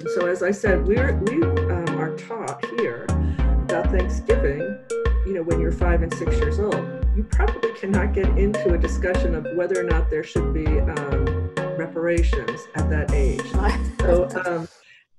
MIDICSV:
0, 0, Header, 1, 5, 480
1, 0, Start_track
1, 0, Key_signature, -5, "minor"
1, 0, Tempo, 606061
1, 763, Time_signature, 4, 2, 24, 8
1, 11530, End_track
2, 0, Start_track
2, 0, Title_t, "Soft synth lead"
2, 0, Program_c, 0, 80
2, 44, Note_on_c, 0, 70, 83
2, 151, Note_off_c, 0, 70, 0
2, 526, Note_on_c, 0, 68, 83
2, 632, Note_off_c, 0, 68, 0
2, 1125, Note_on_c, 0, 70, 78
2, 1338, Note_off_c, 0, 70, 0
2, 1484, Note_on_c, 0, 70, 79
2, 1698, Note_off_c, 0, 70, 0
2, 2924, Note_on_c, 0, 75, 81
2, 3031, Note_off_c, 0, 75, 0
2, 3403, Note_on_c, 0, 73, 79
2, 3510, Note_off_c, 0, 73, 0
2, 3643, Note_on_c, 0, 72, 89
2, 3750, Note_off_c, 0, 72, 0
2, 3885, Note_on_c, 0, 70, 83
2, 3991, Note_off_c, 0, 70, 0
2, 4364, Note_on_c, 0, 68, 86
2, 4471, Note_off_c, 0, 68, 0
2, 4964, Note_on_c, 0, 70, 79
2, 5178, Note_off_c, 0, 70, 0
2, 5323, Note_on_c, 0, 72, 80
2, 5537, Note_off_c, 0, 72, 0
2, 6765, Note_on_c, 0, 75, 82
2, 6871, Note_off_c, 0, 75, 0
2, 7242, Note_on_c, 0, 73, 83
2, 7350, Note_off_c, 0, 73, 0
2, 7484, Note_on_c, 0, 72, 86
2, 7591, Note_off_c, 0, 72, 0
2, 7724, Note_on_c, 0, 70, 82
2, 7831, Note_off_c, 0, 70, 0
2, 8205, Note_on_c, 0, 68, 83
2, 8311, Note_off_c, 0, 68, 0
2, 8806, Note_on_c, 0, 70, 85
2, 9019, Note_off_c, 0, 70, 0
2, 9166, Note_on_c, 0, 73, 78
2, 9379, Note_off_c, 0, 73, 0
2, 11530, End_track
3, 0, Start_track
3, 0, Title_t, "Synth pluck"
3, 0, Program_c, 1, 84
3, 523, Note_on_c, 1, 49, 80
3, 525, Note_on_c, 1, 58, 70
3, 527, Note_on_c, 1, 60, 82
3, 630, Note_off_c, 1, 49, 0
3, 631, Note_off_c, 1, 58, 0
3, 632, Note_off_c, 1, 60, 0
3, 763, Note_on_c, 1, 51, 96
3, 765, Note_on_c, 1, 54, 85
3, 768, Note_on_c, 1, 61, 104
3, 1095, Note_off_c, 1, 51, 0
3, 1095, Note_off_c, 1, 54, 0
3, 1097, Note_off_c, 1, 61, 0
3, 1123, Note_on_c, 1, 51, 77
3, 1126, Note_on_c, 1, 66, 65
3, 1128, Note_on_c, 1, 61, 84
3, 1455, Note_off_c, 1, 51, 0
3, 1456, Note_off_c, 1, 66, 0
3, 1457, Note_off_c, 1, 61, 0
3, 1484, Note_on_c, 1, 51, 75
3, 1486, Note_on_c, 1, 54, 71
3, 1489, Note_on_c, 1, 61, 78
3, 1704, Note_off_c, 1, 51, 0
3, 1706, Note_off_c, 1, 54, 0
3, 1707, Note_off_c, 1, 61, 0
3, 2442, Note_on_c, 1, 51, 75
3, 2444, Note_on_c, 1, 54, 70
3, 2447, Note_on_c, 1, 61, 82
3, 2550, Note_off_c, 1, 51, 0
3, 2551, Note_off_c, 1, 54, 0
3, 2552, Note_off_c, 1, 61, 0
3, 2681, Note_on_c, 1, 49, 98
3, 2684, Note_on_c, 1, 58, 82
3, 2686, Note_on_c, 1, 60, 105
3, 3014, Note_off_c, 1, 49, 0
3, 3015, Note_off_c, 1, 58, 0
3, 3016, Note_off_c, 1, 60, 0
3, 3041, Note_on_c, 1, 61, 73
3, 3044, Note_on_c, 1, 58, 70
3, 3046, Note_on_c, 1, 60, 79
3, 3374, Note_off_c, 1, 61, 0
3, 3375, Note_off_c, 1, 58, 0
3, 3376, Note_off_c, 1, 60, 0
3, 3400, Note_on_c, 1, 49, 74
3, 3403, Note_on_c, 1, 58, 67
3, 3406, Note_on_c, 1, 60, 83
3, 3623, Note_off_c, 1, 49, 0
3, 3624, Note_off_c, 1, 58, 0
3, 3626, Note_off_c, 1, 60, 0
3, 4362, Note_on_c, 1, 49, 78
3, 4364, Note_on_c, 1, 58, 71
3, 4367, Note_on_c, 1, 60, 84
3, 4469, Note_off_c, 1, 49, 0
3, 4471, Note_off_c, 1, 58, 0
3, 4472, Note_off_c, 1, 60, 0
3, 4600, Note_on_c, 1, 49, 91
3, 4603, Note_on_c, 1, 53, 88
3, 4605, Note_on_c, 1, 60, 99
3, 4933, Note_off_c, 1, 49, 0
3, 4934, Note_off_c, 1, 53, 0
3, 4936, Note_off_c, 1, 60, 0
3, 4961, Note_on_c, 1, 49, 75
3, 4964, Note_on_c, 1, 53, 69
3, 4966, Note_on_c, 1, 60, 81
3, 5293, Note_off_c, 1, 49, 0
3, 5295, Note_off_c, 1, 53, 0
3, 5296, Note_off_c, 1, 60, 0
3, 5322, Note_on_c, 1, 49, 73
3, 5325, Note_on_c, 1, 53, 71
3, 5327, Note_on_c, 1, 60, 81
3, 5544, Note_off_c, 1, 49, 0
3, 5545, Note_off_c, 1, 53, 0
3, 5546, Note_off_c, 1, 60, 0
3, 6281, Note_on_c, 1, 49, 75
3, 6283, Note_on_c, 1, 53, 71
3, 6286, Note_on_c, 1, 60, 87
3, 6389, Note_off_c, 1, 49, 0
3, 6390, Note_off_c, 1, 53, 0
3, 6392, Note_off_c, 1, 60, 0
3, 6520, Note_on_c, 1, 49, 94
3, 6522, Note_on_c, 1, 58, 85
3, 6525, Note_on_c, 1, 60, 102
3, 6853, Note_off_c, 1, 49, 0
3, 6854, Note_off_c, 1, 58, 0
3, 6856, Note_off_c, 1, 60, 0
3, 6880, Note_on_c, 1, 61, 75
3, 6882, Note_on_c, 1, 58, 67
3, 6885, Note_on_c, 1, 60, 79
3, 7213, Note_off_c, 1, 61, 0
3, 7214, Note_off_c, 1, 58, 0
3, 7215, Note_off_c, 1, 60, 0
3, 7241, Note_on_c, 1, 49, 73
3, 7243, Note_on_c, 1, 58, 70
3, 7245, Note_on_c, 1, 60, 80
3, 7463, Note_off_c, 1, 49, 0
3, 7464, Note_off_c, 1, 58, 0
3, 7465, Note_off_c, 1, 60, 0
3, 8201, Note_on_c, 1, 49, 78
3, 8203, Note_on_c, 1, 58, 69
3, 8205, Note_on_c, 1, 60, 85
3, 8310, Note_off_c, 1, 49, 0
3, 8310, Note_off_c, 1, 58, 0
3, 8311, Note_off_c, 1, 60, 0
3, 8440, Note_on_c, 1, 51, 93
3, 8442, Note_on_c, 1, 54, 87
3, 8445, Note_on_c, 1, 61, 109
3, 8773, Note_off_c, 1, 51, 0
3, 8774, Note_off_c, 1, 54, 0
3, 8775, Note_off_c, 1, 61, 0
3, 8802, Note_on_c, 1, 51, 73
3, 8804, Note_on_c, 1, 66, 68
3, 8807, Note_on_c, 1, 61, 85
3, 9134, Note_off_c, 1, 51, 0
3, 9135, Note_off_c, 1, 66, 0
3, 9136, Note_off_c, 1, 61, 0
3, 9163, Note_on_c, 1, 51, 73
3, 9165, Note_on_c, 1, 54, 66
3, 9168, Note_on_c, 1, 61, 78
3, 9384, Note_off_c, 1, 51, 0
3, 9385, Note_off_c, 1, 54, 0
3, 9387, Note_off_c, 1, 61, 0
3, 10121, Note_on_c, 1, 51, 73
3, 10124, Note_on_c, 1, 54, 71
3, 10125, Note_on_c, 1, 61, 84
3, 10229, Note_off_c, 1, 51, 0
3, 10231, Note_off_c, 1, 54, 0
3, 10231, Note_off_c, 1, 61, 0
3, 10361, Note_on_c, 1, 49, 97
3, 10364, Note_on_c, 1, 58, 90
3, 10367, Note_on_c, 1, 60, 102
3, 10694, Note_off_c, 1, 49, 0
3, 10695, Note_off_c, 1, 58, 0
3, 10696, Note_off_c, 1, 60, 0
3, 10722, Note_on_c, 1, 61, 78
3, 10724, Note_on_c, 1, 58, 68
3, 10726, Note_on_c, 1, 60, 83
3, 11054, Note_off_c, 1, 61, 0
3, 11055, Note_off_c, 1, 58, 0
3, 11056, Note_off_c, 1, 60, 0
3, 11081, Note_on_c, 1, 49, 70
3, 11083, Note_on_c, 1, 58, 71
3, 11086, Note_on_c, 1, 60, 78
3, 11303, Note_off_c, 1, 49, 0
3, 11304, Note_off_c, 1, 58, 0
3, 11306, Note_off_c, 1, 60, 0
3, 11530, End_track
4, 0, Start_track
4, 0, Title_t, "808-style bass"
4, 0, Program_c, 2, 38
4, 525, Note_on_c, 2, 34, 90
4, 706, Note_off_c, 2, 34, 0
4, 764, Note_on_c, 2, 39, 111
4, 946, Note_off_c, 2, 39, 0
4, 1124, Note_on_c, 2, 41, 99
4, 1397, Note_off_c, 2, 41, 0
4, 2444, Note_on_c, 2, 39, 90
4, 2626, Note_off_c, 2, 39, 0
4, 2684, Note_on_c, 2, 34, 107
4, 2866, Note_off_c, 2, 34, 0
4, 3046, Note_on_c, 2, 36, 88
4, 3318, Note_off_c, 2, 36, 0
4, 4363, Note_on_c, 2, 34, 93
4, 4545, Note_off_c, 2, 34, 0
4, 4603, Note_on_c, 2, 37, 109
4, 4785, Note_off_c, 2, 37, 0
4, 4966, Note_on_c, 2, 39, 94
4, 5238, Note_off_c, 2, 39, 0
4, 6284, Note_on_c, 2, 37, 90
4, 6466, Note_off_c, 2, 37, 0
4, 6524, Note_on_c, 2, 34, 102
4, 6706, Note_off_c, 2, 34, 0
4, 6886, Note_on_c, 2, 36, 91
4, 7158, Note_off_c, 2, 36, 0
4, 8204, Note_on_c, 2, 34, 93
4, 8386, Note_off_c, 2, 34, 0
4, 8444, Note_on_c, 2, 39, 115
4, 8626, Note_off_c, 2, 39, 0
4, 8806, Note_on_c, 2, 41, 96
4, 9078, Note_off_c, 2, 41, 0
4, 10123, Note_on_c, 2, 39, 89
4, 10305, Note_off_c, 2, 39, 0
4, 10364, Note_on_c, 2, 34, 108
4, 10546, Note_off_c, 2, 34, 0
4, 10726, Note_on_c, 2, 36, 91
4, 10998, Note_off_c, 2, 36, 0
4, 11530, End_track
5, 0, Start_track
5, 0, Title_t, "Drums"
5, 163, Note_on_c, 9, 37, 89
5, 242, Note_off_c, 9, 37, 0
5, 1004, Note_on_c, 9, 37, 87
5, 1004, Note_on_c, 9, 42, 84
5, 1083, Note_off_c, 9, 37, 0
5, 1083, Note_off_c, 9, 42, 0
5, 1243, Note_on_c, 9, 37, 89
5, 1322, Note_off_c, 9, 37, 0
5, 1482, Note_on_c, 9, 37, 100
5, 1482, Note_on_c, 9, 42, 61
5, 1561, Note_off_c, 9, 42, 0
5, 1562, Note_off_c, 9, 37, 0
5, 1963, Note_on_c, 9, 42, 89
5, 2042, Note_off_c, 9, 42, 0
5, 2085, Note_on_c, 9, 37, 88
5, 2164, Note_off_c, 9, 37, 0
5, 2205, Note_on_c, 9, 37, 102
5, 2284, Note_off_c, 9, 37, 0
5, 2446, Note_on_c, 9, 42, 78
5, 2525, Note_off_c, 9, 42, 0
5, 2684, Note_on_c, 9, 36, 111
5, 2763, Note_off_c, 9, 36, 0
5, 2925, Note_on_c, 9, 37, 89
5, 2925, Note_on_c, 9, 42, 84
5, 3004, Note_off_c, 9, 42, 0
5, 3005, Note_off_c, 9, 37, 0
5, 3046, Note_on_c, 9, 36, 87
5, 3125, Note_off_c, 9, 36, 0
5, 3164, Note_on_c, 9, 37, 90
5, 3243, Note_off_c, 9, 37, 0
5, 3402, Note_on_c, 9, 42, 63
5, 3403, Note_on_c, 9, 37, 97
5, 3404, Note_on_c, 9, 36, 91
5, 3482, Note_off_c, 9, 37, 0
5, 3482, Note_off_c, 9, 42, 0
5, 3483, Note_off_c, 9, 36, 0
5, 3881, Note_on_c, 9, 42, 86
5, 3960, Note_off_c, 9, 42, 0
5, 4003, Note_on_c, 9, 37, 94
5, 4005, Note_on_c, 9, 36, 92
5, 4082, Note_off_c, 9, 37, 0
5, 4085, Note_off_c, 9, 36, 0
5, 4365, Note_on_c, 9, 42, 74
5, 4444, Note_off_c, 9, 42, 0
5, 4603, Note_on_c, 9, 36, 114
5, 4682, Note_off_c, 9, 36, 0
5, 4844, Note_on_c, 9, 37, 90
5, 4844, Note_on_c, 9, 42, 79
5, 4923, Note_off_c, 9, 42, 0
5, 4924, Note_off_c, 9, 37, 0
5, 4966, Note_on_c, 9, 36, 83
5, 5045, Note_off_c, 9, 36, 0
5, 5084, Note_on_c, 9, 37, 95
5, 5163, Note_off_c, 9, 37, 0
5, 5322, Note_on_c, 9, 37, 96
5, 5322, Note_on_c, 9, 42, 66
5, 5401, Note_off_c, 9, 37, 0
5, 5401, Note_off_c, 9, 42, 0
5, 5565, Note_on_c, 9, 36, 89
5, 5644, Note_off_c, 9, 36, 0
5, 5802, Note_on_c, 9, 42, 83
5, 5803, Note_on_c, 9, 36, 96
5, 5881, Note_off_c, 9, 42, 0
5, 5883, Note_off_c, 9, 36, 0
5, 5924, Note_on_c, 9, 37, 93
5, 6003, Note_off_c, 9, 37, 0
5, 6044, Note_on_c, 9, 37, 101
5, 6123, Note_off_c, 9, 37, 0
5, 6286, Note_on_c, 9, 42, 78
5, 6365, Note_off_c, 9, 42, 0
5, 6524, Note_on_c, 9, 36, 109
5, 6603, Note_off_c, 9, 36, 0
5, 6765, Note_on_c, 9, 37, 88
5, 6765, Note_on_c, 9, 42, 84
5, 6844, Note_off_c, 9, 42, 0
5, 6845, Note_off_c, 9, 37, 0
5, 6886, Note_on_c, 9, 36, 82
5, 6965, Note_off_c, 9, 36, 0
5, 7003, Note_on_c, 9, 37, 91
5, 7082, Note_off_c, 9, 37, 0
5, 7242, Note_on_c, 9, 42, 62
5, 7243, Note_on_c, 9, 37, 100
5, 7244, Note_on_c, 9, 36, 92
5, 7322, Note_off_c, 9, 37, 0
5, 7322, Note_off_c, 9, 42, 0
5, 7323, Note_off_c, 9, 36, 0
5, 7722, Note_on_c, 9, 42, 89
5, 7802, Note_off_c, 9, 42, 0
5, 7845, Note_on_c, 9, 37, 95
5, 7846, Note_on_c, 9, 36, 91
5, 7924, Note_off_c, 9, 37, 0
5, 7926, Note_off_c, 9, 36, 0
5, 8206, Note_on_c, 9, 42, 73
5, 8285, Note_off_c, 9, 42, 0
5, 8444, Note_on_c, 9, 36, 115
5, 8523, Note_off_c, 9, 36, 0
5, 8685, Note_on_c, 9, 42, 85
5, 8686, Note_on_c, 9, 37, 92
5, 8765, Note_off_c, 9, 37, 0
5, 8765, Note_off_c, 9, 42, 0
5, 8807, Note_on_c, 9, 36, 83
5, 8886, Note_off_c, 9, 36, 0
5, 8924, Note_on_c, 9, 37, 92
5, 9004, Note_off_c, 9, 37, 0
5, 9163, Note_on_c, 9, 42, 64
5, 9164, Note_on_c, 9, 37, 97
5, 9242, Note_off_c, 9, 42, 0
5, 9243, Note_off_c, 9, 37, 0
5, 9642, Note_on_c, 9, 42, 90
5, 9644, Note_on_c, 9, 36, 95
5, 9722, Note_off_c, 9, 42, 0
5, 9723, Note_off_c, 9, 36, 0
5, 9764, Note_on_c, 9, 37, 89
5, 9843, Note_off_c, 9, 37, 0
5, 9885, Note_on_c, 9, 37, 98
5, 9964, Note_off_c, 9, 37, 0
5, 10126, Note_on_c, 9, 42, 77
5, 10205, Note_off_c, 9, 42, 0
5, 10363, Note_on_c, 9, 82, 81
5, 10364, Note_on_c, 9, 36, 113
5, 10364, Note_on_c, 9, 49, 88
5, 10442, Note_off_c, 9, 82, 0
5, 10443, Note_off_c, 9, 36, 0
5, 10443, Note_off_c, 9, 49, 0
5, 10484, Note_on_c, 9, 82, 57
5, 10563, Note_off_c, 9, 82, 0
5, 10604, Note_on_c, 9, 42, 81
5, 10604, Note_on_c, 9, 82, 60
5, 10605, Note_on_c, 9, 37, 93
5, 10684, Note_off_c, 9, 37, 0
5, 10684, Note_off_c, 9, 42, 0
5, 10684, Note_off_c, 9, 82, 0
5, 10724, Note_on_c, 9, 82, 75
5, 10726, Note_on_c, 9, 36, 85
5, 10803, Note_off_c, 9, 82, 0
5, 10805, Note_off_c, 9, 36, 0
5, 10844, Note_on_c, 9, 37, 93
5, 10844, Note_on_c, 9, 82, 72
5, 10923, Note_off_c, 9, 37, 0
5, 10923, Note_off_c, 9, 82, 0
5, 10966, Note_on_c, 9, 82, 49
5, 11045, Note_off_c, 9, 82, 0
5, 11083, Note_on_c, 9, 37, 96
5, 11083, Note_on_c, 9, 42, 64
5, 11083, Note_on_c, 9, 82, 46
5, 11084, Note_on_c, 9, 36, 89
5, 11162, Note_off_c, 9, 37, 0
5, 11162, Note_off_c, 9, 42, 0
5, 11162, Note_off_c, 9, 82, 0
5, 11163, Note_off_c, 9, 36, 0
5, 11204, Note_on_c, 9, 82, 64
5, 11284, Note_off_c, 9, 82, 0
5, 11326, Note_on_c, 9, 82, 76
5, 11405, Note_off_c, 9, 82, 0
5, 11444, Note_on_c, 9, 82, 61
5, 11523, Note_off_c, 9, 82, 0
5, 11530, End_track
0, 0, End_of_file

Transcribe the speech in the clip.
and so as I said, we're we um, are taught here about Thanksgiving. You know, when you're five and six years old, you probably cannot get into a discussion of whether or not there should be um, reparations at that age. so um,